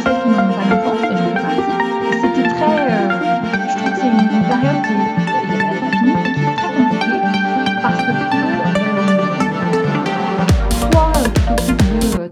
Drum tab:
HH |--x-------x---xx|x-xx--xxx-xxx-xx|--xxx-xxx-xxx-xx|x-xxx-xxx-xxx-xx|
SD |----------------|----------------|----------------|----------------|
BD |----------------|----------------|----------------|----------------|

HH |x-xxx-xxx-xxx-xx|x-xxx-xxx-xxx-xx|x-oxx-oxx-oxx-ox|
SD |----------------|----------------|o---o--ro-r-o---|
BD |----------------|----------------|o---o---o---o---|